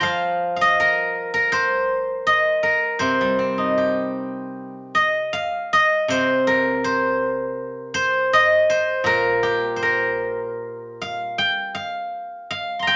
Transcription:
0.00 2.26 F3 soft
0.00 0.29 D#5 medium
0.00 0.56 F5 medium
0.00 1.53 G5 soft
0.00 1.35 A#5 soft
0.00 1.22 C6 soft
0.56 2.23 F5 soft
0.61 2.26 D#5 medium
0.80 1.33 A#4 medium
1.34 2.63 A#4 medium
1.52 2.99 C5 medium
2.27 4.05 D#5 medium
2.63 4.75 A#4 medium
2.99 5.31 C3 soft
2.99 4.97 C5 medium
3.21 4.73 G3 soft
3.39 4.92 C4 soft
3.58 5.12 D#4 soft
3.78 5.32 G4 soft
4.95 5.73 D#5 medium
5.33 6.99 F5 medium
5.73 7.52 D#5 medium
6.08 8.30 C3 medium
6.08 6.84 C5 medium
6.47 8.60 A#4 medium
6.84 7.94 C5 medium
7.94 8.69 C5 medium
8.33 10.12 D#5 medium
8.70 9.76 C5 medium
9.04 11.35 A#2 medium
9.04 9.82 A#4 medium
9.43 11.78 G4 medium
9.76 11.74 C5 soft
9.83 11.95 A#4 medium
11.02 11.74 F5 medium
11.38 12.87 G5 medium
11.75 12.50 F5 medium
12.51 12.96 F5 medium
12.79 12.96 A#5 soft
12.79 12.96 C6 soft
12.87 12.96 G5 medium

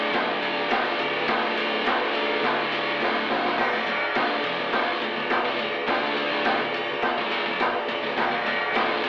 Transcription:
0.00 0.11 D2 medium
0.00 0.11 A2 loud
0.00 0.11 D3 loud
0.00 3.24 F4 medium
0.00 3.25 A4 medium
0.00 3.26 D5 medium
0.00 tambourine soft
0.12 0.68 D2 loud
0.12 0.69 A2 loud
0.12 0.69 D3 loud
0.12 kick loud
0.12 snare loud
0.12 ride loud
0.27 tambourine soft
0.42 ride medium
0.69 0.97 D2 medium
0.69 0.98 A2 medium
0.69 0.98 D3 loud
0.69 snare loud
0.69 ride loud
0.69 tambourine medium
0.84 tambourine medium
0.98 1.24 D2 medium
0.98 1.25 A2 medium
0.98 1.26 D3 medium
0.98 ride medium
1.25 1.83 D2 loud
1.25 1.84 A2 loud
1.25 1.84 D3 loud
1.25 kick loud
1.25 snare loud
1.25 ride loud
1.57 ride medium
1.57 tambourine medium
1.84 2.11 D2 medium
1.84 2.12 A2 medium
1.84 2.12 D3 loud
1.84 snare loud
1.84 ride loud
1.84 tambourine medium
2.12 2.42 D2 medium
2.12 2.42 A2 medium
2.12 2.43 D3 loud
2.12 ride medium
2.12 tambourine medium
2.43 2.98 D2 medium
2.43 2.98 A2 loud
2.43 2.99 D3 loud
2.43 kick loud
2.43 snare loud
2.43 ride loud
2.72 ride medium
2.72 tambourine medium
3.00 3.27 D2 loud
3.00 3.27 A2 loud
3.00 3.28 D3 loud
3.00 snare medium
3.00 tambourine medium
3.15 tambourine medium
3.29 3.56 G2 loud
3.29 3.56 D3 loud
3.29 3.56 G3 loud
3.29 snare medium
3.44 snare loud
3.44 tambourine soft
3.57 3.71 D2 medium
3.57 3.71 A2 medium
3.57 8.13 F4 medium
3.57 8.13 A4 medium
3.57 8.14 D5 medium
3.57 kick loud
3.57 snare loud
3.57 crash loud
3.72 3.85 D2 medium
3.72 3.86 A2 medium
3.86 4.10 D2 medium
3.86 4.10 A2 medium
3.86 ride medium
4.15 4.43 D2 medium
4.15 4.43 A2 loud
4.15 4.44 D3 loud
4.15 snare loud
4.15 ride medium
4.43 4.57 F2 medium
4.43 4.57 C3 loud
4.43 ride medium
4.60 4.71 D2 medium
4.60 4.72 A2 medium
4.73 5.00 D2 medium
4.73 5.01 A2 loud
4.73 5.01 D3 loud
4.73 kick loud
4.73 snare loud
4.73 ride medium
5.01 5.15 D2 medium
5.01 5.16 A2 medium
5.01 ride medium
5.16 5.39 D2 medium
5.16 5.39 A2 medium
5.30 snare loud
5.30 ride loud
5.44 5.58 F2 loud
5.44 5.58 C3 loud
5.58 5.72 D2 medium
5.58 5.73 A2 medium
5.58 ride medium
5.73 muted distorted electric guitar stroke medium
5.87 6.29 D3 medium
5.87 6.30 A3 medium
5.87 6.30 D4 medium
5.87 kick loud
5.87 snare loud
5.87 ride loud
6.17 ride medium
6.31 6.59 D2 medium
6.31 6.59 A2 loud
6.31 6.59 D3 loud
6.45 snare loud
6.45 ride loud
6.60 6.83 D2 medium
6.60 6.83 A2 medium
6.74 ride medium
6.89 muted distorted electric guitar stroke medium
7.02 kick loud
7.02 snare loud
7.02 ride loud
7.17 7.45 G#2 medium
7.17 7.45 D#3 medium
7.17 7.46 G#3 loud
7.31 ride medium
7.46 7.69 D2 medium
7.46 7.69 A2 medium
7.59 snare loud
7.59 ride loud
7.88 8.01 D2 medium
7.88 8.02 A2 medium
7.88 ride medium
8.02 8.15 D2 medium
8.02 8.16 A2 medium
8.15 8.29 D2 medium
8.15 8.30 A2 medium
8.15 9.08 F4 medium
8.15 9.08 A4 medium
8.15 9.08 D5 medium
8.15 kick loud
8.15 snare loud
8.15 crash loud
8.15 tambourine medium
8.30 8.44 D2 medium
8.30 8.45 A2 medium
8.46 8.69 D2 medium
8.46 8.69 A2 medium
8.46 ride medium
8.73 9.02 D2 medium
8.73 9.03 A2 medium
8.73 9.03 D3 medium
8.73 snare loud
8.73 ride medium
8.73 tambourine loud
9.03 9.08 F2 loud
9.03 9.08 C3 loud
9.03 ride medium
9.03 tambourine medium

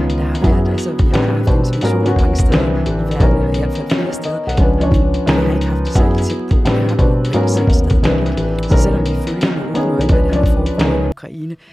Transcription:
0.00 0.33 C#2 loud
0.00 0.34 D#3 medium
0.00 0.35 B3 medium
0.00 0.36 C#4 medium
0.00 0.36 F4 loud
0.10 closed hi-hat medium
0.35 closed hi-hat soft
0.41 0.73 F#2 loud
0.41 1.12 F#3 medium
0.41 1.12 B3 medium
0.41 1.13 E4 medium
0.41 1.13 G#4 medium
0.41 kick loud
0.41 closed hi-hat medium
0.78 closed hi-hat medium
0.99 kick medium
0.99 closed hi-hat soft
1.11 1.42 A2 loud
1.11 1.42 G3 medium
1.11 1.42 C4 medium
1.11 1.43 D4 medium
1.11 1.44 B4 loud
1.11 closed hi-hat medium
1.15 snare loud
1.46 1.76 B2 medium
1.46 1.81 G3 medium
1.46 1.82 D4 medium
1.46 1.83 B4 medium
1.46 1.82 C5 medium
1.46 kick medium
1.46 closed hi-hat medium
1.73 closed hi-hat soft
1.81 2.11 G#2 medium
1.81 2.00 F#3 medium
1.81 2.01 B3 medium
1.81 2.01 C#4 medium
1.81 2.02 A#4 loud
1.81 closed hi-hat medium
2.03 2.50 F#3 medium
2.03 2.51 B3 medium
2.03 2.51 C#4 medium
2.03 2.52 F#4 medium
2.03 closed hi-hat soft
2.16 2.45 D#2 medium
2.16 kick medium
2.16 closed hi-hat medium
2.39 kick medium
2.39 closed hi-hat soft
2.50 2.80 C2 medium
2.50 2.59 D3 medium
2.50 3.11 C4 medium
2.50 3.11 D4 medium
2.50 3.12 B4 medium
2.50 snare loud
2.50 closed hi-hat medium
2.56 3.13 E3 medium
2.86 3.15 A1 medium
2.86 closed hi-hat medium
3.11 closed hi-hat soft
3.19 3.68 B1 loud
3.19 4.08 D#3 medium
3.19 4.08 B3 medium
3.19 4.09 C#4 medium
3.19 4.09 A#4 medium
3.19 kick loud
3.19 closed hi-hat medium
3.54 closed hi-hat medium
3.75 closed hi-hat soft
3.90 4.23 C#5 medium
3.90 snare loud
3.90 closed hi-hat medium
4.24 4.46 D#5 medium
4.24 closed hi-hat medium
4.47 4.56 B1 medium
4.47 4.79 F#5 medium
4.47 closed hi-hat soft
4.57 5.15 C#2 loud
4.57 4.77 F3 medium
4.57 4.77 C#4 medium
4.57 4.78 D4 medium
4.57 kick medium
4.57 closed hi-hat medium
4.62 4.78 B4 medium
4.80 5.25 F3 medium
4.80 5.26 C#4 medium
4.80 5.28 D4 medium
4.80 5.28 C#5 medium
4.80 closed hi-hat soft
4.92 kick medium
4.92 closed hi-hat medium
5.14 closed hi-hat soft
5.26 5.84 C#2 loud
5.26 5.86 F3 medium
5.26 5.87 C#4 medium
5.26 5.87 D#4 medium
5.26 5.37 A#4 medium
5.26 snare loud
5.26 closed hi-hat medium
5.36 5.91 B4 loud
5.61 closed hi-hat medium
5.87 closed hi-hat soft
5.95 6.24 F#2 loud
5.95 6.65 F#3 medium
5.95 6.65 B3 medium
5.95 6.66 E4 medium
5.95 kick loud
5.95 closed hi-hat medium
6.00 6.67 G#4 medium
6.18 closed hi-hat soft
6.30 closed hi-hat medium
6.51 kick medium
6.51 closed hi-hat soft
6.65 6.93 A2 medium
6.65 6.95 G3 medium
6.65 6.95 C4 medium
6.65 6.96 D4 medium
6.65 6.97 B4 medium
6.65 snare medium
6.65 closed hi-hat medium
6.89 closed hi-hat soft
6.97 7.28 B2 medium
6.97 7.33 G3 medium
6.97 7.34 D4 medium
6.97 7.34 B4 medium
6.97 7.33 C5 medium
6.97 kick medium
6.97 closed hi-hat medium
7.25 closed hi-hat soft
7.33 7.63 G#2 medium
7.33 7.52 F#3 medium
7.33 7.52 B3 medium
7.33 7.53 C#4 medium
7.33 7.53 A#4 medium
7.33 closed hi-hat medium
7.54 8.02 F#3 medium
7.54 8.02 B3 medium
7.54 8.03 C#4 medium
7.54 8.03 A#4 medium
7.54 closed hi-hat soft
7.67 7.96 D#2 medium
7.67 kick medium
7.67 closed hi-hat medium
7.90 kick medium
7.90 closed hi-hat soft
8.02 8.32 C2 loud
8.02 8.11 D#3 medium
8.02 8.63 C4 medium
8.02 8.63 D4 medium
8.02 8.64 B4 loud
8.02 snare loud
8.02 closed hi-hat medium
8.09 8.66 E3 medium
8.26 closed hi-hat soft
8.37 8.66 A1 medium
8.37 closed hi-hat medium
8.63 closed hi-hat soft
8.69 9.19 B1 loud
8.69 9.59 D#3 medium
8.69 9.59 B3 medium
8.69 9.60 C#4 medium
8.69 9.60 A#4 loud
8.69 kick loud
8.69 closed hi-hat medium
9.06 closed hi-hat medium
9.27 closed hi-hat soft
9.41 snare loud
9.41 closed hi-hat medium
9.73 10.09 D#3 medium
9.73 10.09 B3 medium
9.73 10.09 C#4 medium
9.73 10.10 G#4 medium
9.73 closed hi-hat medium
9.98 10.08 B1 medium
9.98 closed hi-hat soft
10.09 10.67 C#2 medium
10.09 10.28 F3 medium
10.09 10.28 C#4 medium
10.09 10.29 D4 medium
10.09 kick medium
10.09 closed hi-hat medium
10.13 10.29 B4 medium
10.32 10.76 F3 medium
10.32 10.77 C#4 medium
10.32 10.79 D4 medium
10.32 10.80 D5 medium
10.32 closed hi-hat soft
10.43 kick medium
10.43 closed hi-hat medium
10.66 closed hi-hat soft
10.77 11.12 C#2 loud
10.77 11.12 F3 medium
10.77 11.12 C#4 medium
10.77 11.12 D#4 medium
10.77 10.88 A#4 medium
10.77 snare loud
10.77 closed hi-hat medium
10.87 11.12 B4 medium

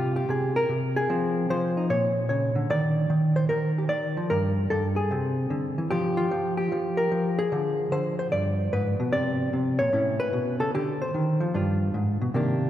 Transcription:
0.00 0.27 C3 medium
0.00 0.29 F4 medium
0.00 0.15 G4 medium
0.16 0.55 G4 medium
0.29 0.68 C3 medium
0.29 0.56 G#4 medium
0.56 1.09 A#4 medium
0.69 1.07 C3 medium
0.96 1.76 G#4 medium
1.10 1.49 F3 medium
1.10 1.88 C4 soft
1.50 1.90 F3 medium
1.50 1.90 C5 medium
1.77 1.88 D#4 soft
1.90 2.68 A#2 medium
1.90 2.28 C#5 medium
2.29 2.55 C#3 medium
2.29 2.69 C#5 medium
2.55 2.69 D3 medium
2.70 3.09 D#3 medium
2.70 3.77 D5 medium
3.10 3.49 D#3 medium
3.36 3.44 C5 medium
3.49 3.88 D#3 medium
3.49 4.29 A#4 medium
3.78 3.89 G4 soft
3.89 4.16 D#3 soft
3.89 4.29 D5 medium
4.17 4.30 F3 medium
4.30 4.70 G2 medium
4.30 4.70 A#4 medium
4.70 5.11 G2 medium
4.70 4.86 A4 medium
4.96 5.90 G#4 medium
5.11 5.50 C3 medium
5.11 5.91 C4 soft
5.50 5.77 D3 medium
5.78 5.91 E3 soft
5.91 6.31 F3 medium
5.91 6.56 G4 medium
6.17 6.97 F4 medium
6.31 6.72 F3 medium
6.57 7.38 G4 medium
6.72 7.11 F3 medium
6.97 7.51 A#4 medium
7.12 7.52 F3 medium
7.39 8.32 G#4 medium
7.52 7.91 D3 medium
7.52 9.93 F3 soft
7.92 8.30 D3 medium
7.92 8.18 C5 medium
8.19 8.27 C5 medium
8.32 8.72 G2 medium
8.32 9.11 D5 medium
8.73 8.99 G#2 medium
8.73 9.12 B4 medium
9.00 9.13 B2 medium
9.12 9.52 C3 medium
9.12 9.78 D5 medium
9.53 9.79 C3 medium
9.79 9.92 A#2 medium
9.79 10.19 C#5 medium
9.93 10.33 A2 medium
9.93 10.72 C#4 soft
9.93 10.72 E4 soft
10.20 10.60 B4 medium
10.33 10.59 B2 medium
10.60 10.73 C#3 medium
10.60 10.73 A4 medium
10.74 11.14 D3 medium
10.74 10.90 G4 medium
11.02 11.54 C5 medium
11.14 11.40 D#3 medium
11.40 11.54 F3 medium
11.54 11.94 G2 medium
11.54 12.33 D4 soft
11.54 12.33 F4 soft
11.94 12.21 G#2 medium
12.21 12.34 B2 medium
12.34 12.69 C3 medium
12.34 12.69 D#3 soft
12.34 12.69 A#3 medium
12.34 12.69 D4 medium
12.34 12.69 G4 soft

